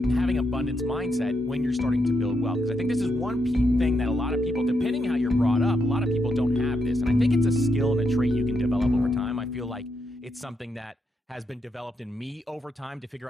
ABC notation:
X:1
M:7/8
L:1/8
Q:1/4=120
K:Amix
V:1 name="Marimba"
B, F D A B, F B, | B, E C A B, F B, | B, F D A B, F B, | B, E C A B, F B, |
B, E C A B, F B, | B, z6 |]
V:2 name="Upright bass" clef=bass
B,,,6- B,,, | A,,,6- A,,, | B,,,6- B,,, | A,,,6- A,,, |
A,,,6- A,,, | B,,, z6 |]